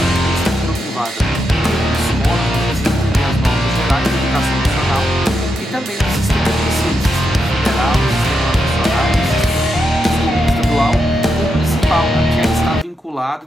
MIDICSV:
0, 0, Header, 1, 5, 480
1, 0, Start_track
1, 0, Key_signature, -3, "minor"
1, 0, Tempo, 598802
1, 1809, Time_signature, 4, 2, 24, 8
1, 10273, End_track
2, 0, Start_track
2, 0, Title_t, "Lead electric guitar"
2, 0, Program_c, 0, 29
2, 7091, Note_on_c, 0, 77, 86
2, 7455, Note_on_c, 0, 75, 92
2, 7462, Note_off_c, 0, 77, 0
2, 7788, Note_off_c, 0, 75, 0
2, 7803, Note_on_c, 0, 79, 105
2, 8300, Note_off_c, 0, 79, 0
2, 8300, Note_on_c, 0, 77, 105
2, 8496, Note_off_c, 0, 77, 0
2, 8529, Note_on_c, 0, 77, 78
2, 8754, Note_off_c, 0, 77, 0
2, 8763, Note_on_c, 0, 75, 86
2, 9084, Note_off_c, 0, 75, 0
2, 9084, Note_on_c, 0, 74, 86
2, 9216, Note_off_c, 0, 74, 0
2, 9481, Note_on_c, 0, 75, 90
2, 9969, Note_on_c, 0, 79, 113
2, 9982, Note_off_c, 0, 75, 0
2, 10205, Note_on_c, 0, 75, 91
2, 10218, Note_off_c, 0, 79, 0
2, 10273, Note_off_c, 0, 75, 0
2, 10273, End_track
3, 0, Start_track
3, 0, Title_t, "Distorted electric guitar"
3, 0, Program_c, 1, 30
3, 6, Note_on_c, 1, 41, 97
3, 12, Note_on_c, 1, 48, 97
3, 16, Note_on_c, 1, 53, 90
3, 360, Note_off_c, 1, 41, 0
3, 363, Note_off_c, 1, 48, 0
3, 366, Note_off_c, 1, 53, 0
3, 367, Note_on_c, 1, 36, 57
3, 373, Note_on_c, 1, 43, 72
3, 560, Note_off_c, 1, 36, 0
3, 563, Note_off_c, 1, 43, 0
3, 969, Note_on_c, 1, 36, 92
3, 974, Note_on_c, 1, 43, 111
3, 1079, Note_off_c, 1, 36, 0
3, 1083, Note_off_c, 1, 43, 0
3, 1089, Note_on_c, 1, 36, 64
3, 1092, Note_on_c, 1, 43, 76
3, 1208, Note_off_c, 1, 36, 0
3, 1211, Note_off_c, 1, 43, 0
3, 1211, Note_on_c, 1, 39, 93
3, 1217, Note_on_c, 1, 46, 104
3, 1217, Note_on_c, 1, 51, 101
3, 1683, Note_off_c, 1, 39, 0
3, 1686, Note_off_c, 1, 46, 0
3, 1686, Note_off_c, 1, 51, 0
3, 1692, Note_on_c, 1, 36, 65
3, 1697, Note_on_c, 1, 43, 81
3, 1806, Note_off_c, 1, 36, 0
3, 1809, Note_off_c, 1, 43, 0
3, 1809, Note_on_c, 1, 46, 110
3, 1812, Note_on_c, 1, 53, 96
3, 1819, Note_on_c, 1, 58, 100
3, 2162, Note_off_c, 1, 46, 0
3, 2163, Note_off_c, 1, 53, 0
3, 2166, Note_off_c, 1, 58, 0
3, 2170, Note_on_c, 1, 36, 67
3, 2173, Note_on_c, 1, 43, 80
3, 2283, Note_off_c, 1, 36, 0
3, 2285, Note_off_c, 1, 43, 0
3, 2293, Note_on_c, 1, 36, 60
3, 2294, Note_on_c, 1, 43, 78
3, 2483, Note_off_c, 1, 36, 0
3, 2483, Note_off_c, 1, 43, 0
3, 2532, Note_on_c, 1, 42, 98
3, 2536, Note_on_c, 1, 49, 108
3, 2643, Note_off_c, 1, 42, 0
3, 2645, Note_off_c, 1, 49, 0
3, 2654, Note_on_c, 1, 36, 68
3, 2656, Note_on_c, 1, 43, 71
3, 2765, Note_off_c, 1, 36, 0
3, 2768, Note_on_c, 1, 46, 88
3, 2770, Note_off_c, 1, 43, 0
3, 2773, Note_on_c, 1, 53, 119
3, 2776, Note_on_c, 1, 58, 108
3, 3121, Note_off_c, 1, 46, 0
3, 3124, Note_off_c, 1, 53, 0
3, 3125, Note_off_c, 1, 58, 0
3, 3127, Note_on_c, 1, 48, 94
3, 3130, Note_on_c, 1, 55, 110
3, 3133, Note_on_c, 1, 60, 101
3, 3721, Note_off_c, 1, 48, 0
3, 3722, Note_off_c, 1, 55, 0
3, 3724, Note_off_c, 1, 60, 0
3, 3728, Note_on_c, 1, 36, 106
3, 3733, Note_on_c, 1, 43, 123
3, 3841, Note_off_c, 1, 36, 0
3, 3844, Note_off_c, 1, 43, 0
3, 3850, Note_on_c, 1, 41, 86
3, 3855, Note_on_c, 1, 48, 98
3, 3859, Note_on_c, 1, 53, 106
3, 4202, Note_off_c, 1, 41, 0
3, 4205, Note_off_c, 1, 48, 0
3, 4207, Note_off_c, 1, 53, 0
3, 4209, Note_on_c, 1, 36, 74
3, 4215, Note_on_c, 1, 43, 75
3, 4401, Note_off_c, 1, 36, 0
3, 4404, Note_off_c, 1, 43, 0
3, 4812, Note_on_c, 1, 36, 107
3, 4816, Note_on_c, 1, 43, 107
3, 4923, Note_off_c, 1, 36, 0
3, 4925, Note_off_c, 1, 43, 0
3, 4932, Note_on_c, 1, 36, 69
3, 4934, Note_on_c, 1, 43, 81
3, 5042, Note_off_c, 1, 36, 0
3, 5046, Note_on_c, 1, 39, 97
3, 5047, Note_off_c, 1, 43, 0
3, 5050, Note_on_c, 1, 46, 92
3, 5054, Note_on_c, 1, 51, 102
3, 5520, Note_off_c, 1, 39, 0
3, 5522, Note_off_c, 1, 46, 0
3, 5525, Note_off_c, 1, 51, 0
3, 5531, Note_on_c, 1, 36, 67
3, 5534, Note_on_c, 1, 43, 82
3, 5646, Note_off_c, 1, 36, 0
3, 5649, Note_on_c, 1, 41, 104
3, 5652, Note_off_c, 1, 43, 0
3, 5656, Note_on_c, 1, 48, 104
3, 5659, Note_on_c, 1, 53, 117
3, 5882, Note_off_c, 1, 41, 0
3, 5885, Note_off_c, 1, 48, 0
3, 5885, Note_on_c, 1, 39, 89
3, 5887, Note_off_c, 1, 53, 0
3, 5891, Note_on_c, 1, 46, 100
3, 6000, Note_off_c, 1, 39, 0
3, 6003, Note_off_c, 1, 46, 0
3, 6007, Note_on_c, 1, 36, 85
3, 6010, Note_on_c, 1, 43, 97
3, 6014, Note_on_c, 1, 48, 102
3, 6357, Note_off_c, 1, 48, 0
3, 6361, Note_off_c, 1, 36, 0
3, 6363, Note_off_c, 1, 43, 0
3, 6367, Note_on_c, 1, 48, 108
3, 6371, Note_on_c, 1, 55, 116
3, 6481, Note_off_c, 1, 48, 0
3, 6483, Note_off_c, 1, 55, 0
3, 6485, Note_on_c, 1, 46, 82
3, 6494, Note_on_c, 1, 53, 100
3, 6600, Note_off_c, 1, 46, 0
3, 6604, Note_on_c, 1, 36, 91
3, 6605, Note_off_c, 1, 53, 0
3, 6610, Note_on_c, 1, 43, 109
3, 6612, Note_on_c, 1, 48, 119
3, 6840, Note_off_c, 1, 36, 0
3, 6843, Note_off_c, 1, 43, 0
3, 6844, Note_off_c, 1, 48, 0
3, 6846, Note_on_c, 1, 39, 99
3, 6850, Note_on_c, 1, 46, 103
3, 6856, Note_on_c, 1, 51, 102
3, 7081, Note_off_c, 1, 39, 0
3, 7083, Note_off_c, 1, 46, 0
3, 7086, Note_off_c, 1, 51, 0
3, 7086, Note_on_c, 1, 36, 102
3, 7088, Note_on_c, 1, 43, 101
3, 7093, Note_on_c, 1, 48, 115
3, 7321, Note_off_c, 1, 36, 0
3, 7322, Note_off_c, 1, 43, 0
3, 7325, Note_off_c, 1, 48, 0
3, 7327, Note_on_c, 1, 41, 100
3, 7333, Note_on_c, 1, 48, 116
3, 7441, Note_off_c, 1, 41, 0
3, 7445, Note_off_c, 1, 48, 0
3, 7450, Note_on_c, 1, 36, 85
3, 7455, Note_on_c, 1, 43, 107
3, 7561, Note_off_c, 1, 36, 0
3, 7564, Note_on_c, 1, 39, 106
3, 7566, Note_off_c, 1, 43, 0
3, 7579, Note_on_c, 1, 46, 102
3, 7589, Note_on_c, 1, 51, 106
3, 9475, Note_off_c, 1, 39, 0
3, 9482, Note_off_c, 1, 46, 0
3, 9483, Note_on_c, 1, 39, 96
3, 9487, Note_off_c, 1, 51, 0
3, 9495, Note_on_c, 1, 46, 99
3, 9504, Note_on_c, 1, 51, 96
3, 10273, Note_off_c, 1, 39, 0
3, 10273, Note_off_c, 1, 46, 0
3, 10273, Note_off_c, 1, 51, 0
3, 10273, End_track
4, 0, Start_track
4, 0, Title_t, "Fingered electric bass"
4, 0, Program_c, 2, 33
4, 10, Note_on_c, 2, 29, 89
4, 344, Note_off_c, 2, 29, 0
4, 366, Note_on_c, 2, 24, 80
4, 591, Note_off_c, 2, 24, 0
4, 964, Note_on_c, 2, 24, 93
4, 1078, Note_off_c, 2, 24, 0
4, 1086, Note_on_c, 2, 24, 82
4, 1196, Note_off_c, 2, 24, 0
4, 1201, Note_on_c, 2, 27, 111
4, 1653, Note_off_c, 2, 27, 0
4, 1681, Note_on_c, 2, 24, 81
4, 1796, Note_off_c, 2, 24, 0
4, 1804, Note_on_c, 2, 34, 100
4, 2141, Note_off_c, 2, 34, 0
4, 2171, Note_on_c, 2, 24, 80
4, 2281, Note_off_c, 2, 24, 0
4, 2295, Note_on_c, 2, 24, 83
4, 2515, Note_off_c, 2, 24, 0
4, 2524, Note_on_c, 2, 30, 98
4, 2638, Note_off_c, 2, 30, 0
4, 2652, Note_on_c, 2, 24, 91
4, 2762, Note_off_c, 2, 24, 0
4, 2767, Note_on_c, 2, 34, 107
4, 3103, Note_off_c, 2, 34, 0
4, 3129, Note_on_c, 2, 36, 104
4, 3697, Note_off_c, 2, 36, 0
4, 3729, Note_on_c, 2, 24, 91
4, 3841, Note_off_c, 2, 24, 0
4, 3856, Note_on_c, 2, 29, 86
4, 4187, Note_off_c, 2, 29, 0
4, 4221, Note_on_c, 2, 24, 84
4, 4439, Note_off_c, 2, 24, 0
4, 4812, Note_on_c, 2, 24, 92
4, 4922, Note_off_c, 2, 24, 0
4, 4937, Note_on_c, 2, 24, 93
4, 5045, Note_off_c, 2, 24, 0
4, 5054, Note_on_c, 2, 27, 92
4, 5500, Note_off_c, 2, 27, 0
4, 5540, Note_on_c, 2, 24, 91
4, 5646, Note_off_c, 2, 24, 0
4, 5653, Note_on_c, 2, 29, 83
4, 5875, Note_off_c, 2, 29, 0
4, 5891, Note_on_c, 2, 27, 102
4, 6002, Note_off_c, 2, 27, 0
4, 6014, Note_on_c, 2, 24, 110
4, 6347, Note_off_c, 2, 24, 0
4, 6367, Note_on_c, 2, 36, 101
4, 6480, Note_off_c, 2, 36, 0
4, 6497, Note_on_c, 2, 34, 104
4, 6605, Note_off_c, 2, 34, 0
4, 6617, Note_on_c, 2, 24, 105
4, 6837, Note_off_c, 2, 24, 0
4, 6847, Note_on_c, 2, 27, 98
4, 7072, Note_off_c, 2, 27, 0
4, 7097, Note_on_c, 2, 24, 89
4, 7317, Note_off_c, 2, 24, 0
4, 7326, Note_on_c, 2, 29, 89
4, 7440, Note_off_c, 2, 29, 0
4, 7454, Note_on_c, 2, 24, 104
4, 7560, Note_off_c, 2, 24, 0
4, 7565, Note_on_c, 2, 27, 92
4, 7731, Note_off_c, 2, 27, 0
4, 7813, Note_on_c, 2, 27, 100
4, 7976, Note_off_c, 2, 27, 0
4, 8056, Note_on_c, 2, 27, 96
4, 8218, Note_off_c, 2, 27, 0
4, 8290, Note_on_c, 2, 27, 89
4, 8454, Note_off_c, 2, 27, 0
4, 8526, Note_on_c, 2, 34, 105
4, 8692, Note_off_c, 2, 34, 0
4, 8763, Note_on_c, 2, 27, 91
4, 8930, Note_off_c, 2, 27, 0
4, 9008, Note_on_c, 2, 27, 86
4, 9173, Note_off_c, 2, 27, 0
4, 9250, Note_on_c, 2, 39, 100
4, 9414, Note_off_c, 2, 39, 0
4, 9485, Note_on_c, 2, 27, 85
4, 9651, Note_off_c, 2, 27, 0
4, 9734, Note_on_c, 2, 27, 99
4, 9897, Note_off_c, 2, 27, 0
4, 9974, Note_on_c, 2, 27, 94
4, 10137, Note_off_c, 2, 27, 0
4, 10209, Note_on_c, 2, 27, 92
4, 10273, Note_off_c, 2, 27, 0
4, 10273, End_track
5, 0, Start_track
5, 0, Title_t, "Drums"
5, 124, Note_on_c, 9, 49, 69
5, 204, Note_off_c, 9, 49, 0
5, 361, Note_on_c, 9, 49, 89
5, 370, Note_on_c, 9, 38, 110
5, 441, Note_off_c, 9, 49, 0
5, 450, Note_off_c, 9, 38, 0
5, 602, Note_on_c, 9, 49, 74
5, 682, Note_off_c, 9, 49, 0
5, 844, Note_on_c, 9, 49, 83
5, 924, Note_off_c, 9, 49, 0
5, 963, Note_on_c, 9, 36, 111
5, 1043, Note_off_c, 9, 36, 0
5, 1082, Note_on_c, 9, 49, 69
5, 1162, Note_off_c, 9, 49, 0
5, 1201, Note_on_c, 9, 36, 127
5, 1282, Note_off_c, 9, 36, 0
5, 1316, Note_on_c, 9, 49, 82
5, 1325, Note_on_c, 9, 38, 124
5, 1396, Note_off_c, 9, 49, 0
5, 1406, Note_off_c, 9, 38, 0
5, 1560, Note_on_c, 9, 49, 67
5, 1640, Note_off_c, 9, 49, 0
5, 1800, Note_on_c, 9, 49, 87
5, 1802, Note_on_c, 9, 36, 121
5, 1880, Note_off_c, 9, 49, 0
5, 1882, Note_off_c, 9, 36, 0
5, 2037, Note_on_c, 9, 49, 65
5, 2118, Note_off_c, 9, 49, 0
5, 2282, Note_on_c, 9, 49, 76
5, 2292, Note_on_c, 9, 38, 113
5, 2363, Note_off_c, 9, 49, 0
5, 2372, Note_off_c, 9, 38, 0
5, 2524, Note_on_c, 9, 49, 66
5, 2525, Note_on_c, 9, 36, 118
5, 2604, Note_off_c, 9, 49, 0
5, 2605, Note_off_c, 9, 36, 0
5, 2765, Note_on_c, 9, 49, 75
5, 2766, Note_on_c, 9, 36, 115
5, 2846, Note_off_c, 9, 36, 0
5, 2846, Note_off_c, 9, 49, 0
5, 3008, Note_on_c, 9, 49, 60
5, 3089, Note_off_c, 9, 49, 0
5, 3127, Note_on_c, 9, 36, 122
5, 3207, Note_off_c, 9, 36, 0
5, 3244, Note_on_c, 9, 49, 83
5, 3254, Note_on_c, 9, 38, 123
5, 3324, Note_off_c, 9, 49, 0
5, 3334, Note_off_c, 9, 38, 0
5, 3488, Note_on_c, 9, 49, 72
5, 3568, Note_off_c, 9, 49, 0
5, 3727, Note_on_c, 9, 49, 88
5, 3728, Note_on_c, 9, 36, 119
5, 3807, Note_off_c, 9, 49, 0
5, 3809, Note_off_c, 9, 36, 0
5, 3972, Note_on_c, 9, 49, 71
5, 4052, Note_off_c, 9, 49, 0
5, 4213, Note_on_c, 9, 49, 86
5, 4223, Note_on_c, 9, 38, 122
5, 4293, Note_off_c, 9, 49, 0
5, 4303, Note_off_c, 9, 38, 0
5, 4455, Note_on_c, 9, 49, 65
5, 4535, Note_off_c, 9, 49, 0
5, 4695, Note_on_c, 9, 49, 94
5, 4775, Note_off_c, 9, 49, 0
5, 4813, Note_on_c, 9, 36, 117
5, 4893, Note_off_c, 9, 36, 0
5, 4933, Note_on_c, 9, 49, 66
5, 5013, Note_off_c, 9, 49, 0
5, 5052, Note_on_c, 9, 36, 107
5, 5132, Note_off_c, 9, 36, 0
5, 5172, Note_on_c, 9, 49, 100
5, 5181, Note_on_c, 9, 38, 117
5, 5252, Note_off_c, 9, 49, 0
5, 5262, Note_off_c, 9, 38, 0
5, 5305, Note_on_c, 9, 38, 37
5, 5386, Note_off_c, 9, 38, 0
5, 5417, Note_on_c, 9, 49, 76
5, 5426, Note_on_c, 9, 38, 39
5, 5497, Note_off_c, 9, 49, 0
5, 5507, Note_off_c, 9, 38, 0
5, 5652, Note_on_c, 9, 36, 121
5, 5654, Note_on_c, 9, 49, 90
5, 5732, Note_off_c, 9, 36, 0
5, 5734, Note_off_c, 9, 49, 0
5, 5891, Note_on_c, 9, 36, 127
5, 5892, Note_on_c, 9, 49, 64
5, 5971, Note_off_c, 9, 36, 0
5, 5973, Note_off_c, 9, 49, 0
5, 6132, Note_on_c, 9, 49, 88
5, 6142, Note_on_c, 9, 38, 123
5, 6212, Note_off_c, 9, 49, 0
5, 6222, Note_off_c, 9, 38, 0
5, 6368, Note_on_c, 9, 36, 117
5, 6370, Note_on_c, 9, 49, 68
5, 6448, Note_off_c, 9, 36, 0
5, 6450, Note_off_c, 9, 49, 0
5, 6609, Note_on_c, 9, 49, 76
5, 6689, Note_off_c, 9, 49, 0
5, 6847, Note_on_c, 9, 36, 108
5, 6849, Note_on_c, 9, 49, 61
5, 6927, Note_off_c, 9, 36, 0
5, 6930, Note_off_c, 9, 49, 0
5, 7086, Note_on_c, 9, 49, 87
5, 7096, Note_on_c, 9, 38, 108
5, 7167, Note_off_c, 9, 49, 0
5, 7176, Note_off_c, 9, 38, 0
5, 7325, Note_on_c, 9, 36, 119
5, 7329, Note_on_c, 9, 49, 63
5, 7406, Note_off_c, 9, 36, 0
5, 7409, Note_off_c, 9, 49, 0
5, 7564, Note_on_c, 9, 36, 119
5, 7565, Note_on_c, 9, 49, 72
5, 7565, Note_on_c, 9, 57, 125
5, 7644, Note_off_c, 9, 36, 0
5, 7645, Note_off_c, 9, 49, 0
5, 7645, Note_off_c, 9, 57, 0
5, 8048, Note_on_c, 9, 49, 72
5, 8057, Note_on_c, 9, 38, 118
5, 8128, Note_off_c, 9, 49, 0
5, 8137, Note_off_c, 9, 38, 0
5, 8404, Note_on_c, 9, 36, 96
5, 8484, Note_off_c, 9, 36, 0
5, 8524, Note_on_c, 9, 36, 111
5, 8526, Note_on_c, 9, 49, 73
5, 8604, Note_off_c, 9, 36, 0
5, 8606, Note_off_c, 9, 49, 0
5, 8764, Note_on_c, 9, 36, 83
5, 8844, Note_off_c, 9, 36, 0
5, 9002, Note_on_c, 9, 49, 68
5, 9012, Note_on_c, 9, 38, 109
5, 9082, Note_off_c, 9, 49, 0
5, 9092, Note_off_c, 9, 38, 0
5, 9376, Note_on_c, 9, 38, 35
5, 9456, Note_off_c, 9, 38, 0
5, 9484, Note_on_c, 9, 36, 120
5, 9485, Note_on_c, 9, 49, 66
5, 9564, Note_off_c, 9, 36, 0
5, 9565, Note_off_c, 9, 49, 0
5, 9964, Note_on_c, 9, 49, 61
5, 9973, Note_on_c, 9, 38, 109
5, 10044, Note_off_c, 9, 49, 0
5, 10053, Note_off_c, 9, 38, 0
5, 10273, End_track
0, 0, End_of_file